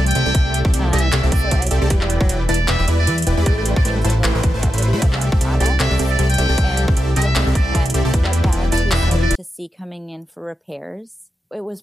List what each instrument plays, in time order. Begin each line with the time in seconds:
Already playing: analog synth bass C2, ambient pad C3 A3 E4
0.06 muted trumpet G5, closed hi-hat
0.11 closed hi-hat
0.15 analog synth bass C2, supersaw synth C4 G4 A4 D5 E5, closed hi-hat
0.26 analog synth bass C2, supersaw synth C4 G4 A4 D5 A5
0.35 analog synth bass C2, supersaw synth C4 G4 A4 D5 E5, kick, closed hi-hat
0.54 closed hi-hat
0.65 analog synth bass C2, supersaw synth C4 G4 A4 D5 E5, kick
0.73 analog synth bass C2, supersaw synth C4 G4 A4 D5 E5, closed hi-hat
0.93 analog synth bass C2, supersaw synth C4 G4 A4 D5 G5, muted trumpet E5, closed hi-hat
0.98 closed hi-hat
1.12 analog synth bass C2, supersaw synth C4 G4 A4 D5 E5, clap, closed hi-hat
1.23 analog synth bass C2, supersaw synth C4 G4 A4 D5 E5
1.32 analog synth bass C2, supersaw synth C4 G4 A4 D5 E5, muted trumpet D5, kick, closed hi-hat
1.51 analog synth bass C2, supersaw synth C4 G4 A4 D5 E5, kick, closed hi-hat
1.62 closed hi-hat
1.67 closed hi-hat
1.71 analog synth bass C2, supersaw synth C4 G4 A4 D5 E5, closed hi-hat
1.82 analog synth bass C2, supersaw synth C4 G4 A4 D5 A5
1.90 analog synth bass E1, ambient pad D3 G3, supersaw synth E3 E4 B4, kick, closed hi-hat
2.01 clap
2.10 closed hi-hat
2.21 analog synth bass E1, supersaw synth E3 E4 B4 D5 G5, kick
2.29 analog synth bass E1, supersaw synth E3 E4 B4 D5 G5, closed hi-hat
2.49 analog synth bass E1, supersaw synth E3 E4 B4 D5 A5, muted trumpet D5, closed hi-hat
2.54 closed hi-hat
2.68 analog synth bass E1, supersaw synth E3 E4 B4 D5 G5, muted trumpet E5, clap, closed hi-hat
2.79 analog synth bass E1, supersaw synth E3 E4 B4 D5 G5
2.88 analog synth bass E1, supersaw synth E3 E4 B4 D5 E5, closed hi-hat
2.99 muted trumpet D5
3.07 analog synth bass E2, supersaw synth E3 E4 B4 D5 E5, closed hi-hat
3.18 closed hi-hat
3.22 closed hi-hat
3.27 analog synth bass E1, supersaw synth E3 E4 B4 D5 G5, closed hi-hat
3.37 analog synth bass E2, supersaw synth E3 E4 B4 D5 B5
3.46 analog synth bass A1, ambient pad C3 A3 G4, supersaw synth A3 E4 B4 C5 G5, muted trumpet D5, kick, closed hi-hat
3.57 muted trumpet D5
3.65 closed hi-hat
3.76 analog synth bass A1, supersaw synth A3 E4 C5, muted trumpet D5, kick
3.85 analog synth bass A1, supersaw synth A3 E4 B4 C5 G5, muted trumpet D5, closed hi-hat
4.04 analog synth bass A1, supersaw synth A3 E4 B4 C5 A5, closed hi-hat
4.10 closed hi-hat
4.24 analog synth bass A1, supersaw synth A3 E4 B4 C5 G5, clap, closed hi-hat
4.35 analog synth bass A1, supersaw synth A3 E4 B4 C5 G5
4.43 analog synth bass A1, supersaw synth E4 B4 C5 A5, kick, closed hi-hat
4.54 analog synth bass A1, supersaw synth A3 E4 B4 C5 A5
4.63 kick, closed hi-hat
4.74 analog synth bass A1, supersaw synth A3 E4 B4 C5 B5, closed hi-hat
4.78 closed hi-hat
4.82 closed hi-hat
4.93 analog synth bass A2, supersaw synth A3 E4 B4 C5 B5
5.02 analog synth bass C2, ambient pad C3 E4, supersaw synth C4 G4 A4 D5 E5, kick, closed hi-hat
5.13 clap
5.21 closed hi-hat
5.32 analog synth bass C2, supersaw synth C4 G4 A4 D5 E5, kick
5.41 analog synth bass C2, supersaw synth C4 G4 A4 D5 E5, closed hi-hat
5.60 analog synth bass C2, supersaw synth C4 G4 A4 D5 G5, muted trumpet D5, closed hi-hat
5.66 closed hi-hat
5.80 analog synth bass C2, supersaw synth C4 G4 A4 D5 E5, muted trumpet E5, clap, closed hi-hat
5.91 analog synth bass C2, supersaw synth C4 G4 A4 D5 E5
5.99 analog synth bass C2, supersaw synth C4 G4 A4 D5 E5, closed hi-hat
6.10 muted trumpet D5
6.19 analog synth bass C2, supersaw synth C4 G4 A4 D5 E5, closed hi-hat
6.29 muted trumpet G5, closed hi-hat
6.34 closed hi-hat
6.38 analog synth bass C2, supersaw synth C4 G4 A4 D5 E5, closed hi-hat
6.49 analog synth bass C2, supersaw synth C4 G4 A4 D5 A5
6.58 analog synth bass C2, supersaw synth C4 G4 A4 D5 E5, kick, closed hi-hat
6.77 closed hi-hat
6.88 analog synth bass C2, supersaw synth C4 G4 A4 D5 E5, kick
6.97 analog synth bass C2, supersaw synth C4 G4 A4 D5 E5, closed hi-hat
7.16 analog synth bass C2, supersaw synth C4 G4 A4 D5 G5, muted trumpet E5, closed hi-hat
7.22 closed hi-hat
7.36 analog synth bass C2, supersaw synth C4 G4 A4 D5 E5, clap, closed hi-hat
7.46 analog synth bass C2, supersaw synth C4 G4 A4 D5 E5
7.55 analog synth bass C2, supersaw synth C4 G4 A4 D5 E5, muted trumpet D5, kick, closed hi-hat
7.75 analog synth bass C2, supersaw synth C4 G4 A4 D5 E5, kick, closed hi-hat
7.86 closed hi-hat
7.90 closed hi-hat
7.94 analog synth bass C2, supersaw synth C4 G4 A4 D5 E5, closed hi-hat
8.05 analog synth bass C2, supersaw synth C4 G4 A4 D5 A5
8.14 analog synth bass E1, ambient pad D3 G3, supersaw synth E3 E4 B4 D5 G5, kick, closed hi-hat
8.24 clap
8.33 closed hi-hat
8.44 analog synth bass E1, supersaw synth E3 E4 B4 D5 G5, kick
8.53 analog synth bass E1, supersaw synth E3 E4 B4 D5 G5, closed hi-hat
8.72 analog synth bass E1, supersaw synth E3 E4 B4 D5 A5, muted trumpet D5, closed hi-hat
8.77 closed hi-hat
8.91 analog synth bass E1, supersaw synth E3 E4 B4 D5 G5, muted trumpet E5, clap, closed hi-hat
9.02 analog synth bass E1, supersaw synth E3 E4 B4 D5 G5
9.11 analog synth bass E1, supersaw synth E3 E4 B4 D5 E5, closed hi-hat
9.22 muted trumpet D5
9.30 analog synth bass E1, supersaw synth E3 E4 B4 D5 E5, closed hi-hat